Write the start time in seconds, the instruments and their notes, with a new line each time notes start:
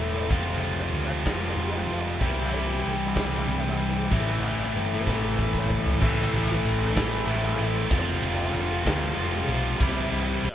Already playing: picked electric bass E1, distorted electric guitar A2 E3 A3 C4 E4, overdriven electric guitar A2 E3 A3
0.28 picked electric bass F1, overdriven electric guitar F2 C3 F3, distorted electric guitar F3 G#3 C4 F4, kick, closed hi-hat
0.63 closed hi-hat
0.93 picked electric bass D2, closed hi-hat
1.24 picked electric bass F1, overdriven electric guitar F2 C3 F3, kick, snare, closed hi-hat
1.57 picked electric bass F1, closed hi-hat
1.87 picked electric bass F1, closed hi-hat
2.19 picked electric bass C2, distorted electric guitar C3 E3 G3 C4 E4, overdriven electric guitar C3 G3 C4, kick, closed hi-hat
2.53 closed hi-hat
2.84 picked electric bass C2, closed hi-hat
3.16 picked electric bass C2, overdriven electric guitar C3 G3 C4, kick, snare, closed hi-hat
3.47 picked electric bass C2, closed hi-hat
3.79 closed hi-hat
4.10 picked electric bass A1, distorted electric guitar A2 E3 A3 C4 E4, overdriven electric guitar A2 E3 A3, kick, closed hi-hat
4.43 closed hi-hat
4.75 picked electric bass G1, closed hi-hat
5.06 picked electric bass A1, overdriven electric guitar A2 E3 A3, kick, snare
5.39 picked electric bass A1, kick
5.55 kick
5.70 picked electric bass A1, kick
5.86 floor tom
6.00 picked electric bass A1, overdriven electric guitar A2 E3 A3, distorted electric guitar A2 E3 A3 C4 E4, kick, crash
6.32 picked electric bass A1, ride
6.65 picked electric bass A1, ride
6.95 picked electric bass A1, overdriven electric guitar A2 E3 A3, kick, snare, ride
7.26 picked electric bass A1, distorted electric guitar A2 E3 A3 C4 E4, ride
7.59 picked electric bass A1, ride
7.89 picked electric bass F1, overdriven electric guitar F2 C3 F3, distorted electric guitar F3 G#3 C4 F4, kick, ride
8.23 picked electric bass F1, ride
8.54 picked electric bass F1, ride
8.83 picked electric bass D2, overdriven electric guitar F2 C3 F3, kick, snare, ride
9.16 picked electric bass F1, distorted electric guitar F3 G#3 C4 F4, ride
9.47 picked electric bass B1, ride
9.78 picked electric bass C2, overdriven electric guitar C3 G3 C4, distorted electric guitar C3 E3 G3 C4 E4, kick, ride
10.11 picked electric bass C2, ride
10.43 picked electric bass C2, ride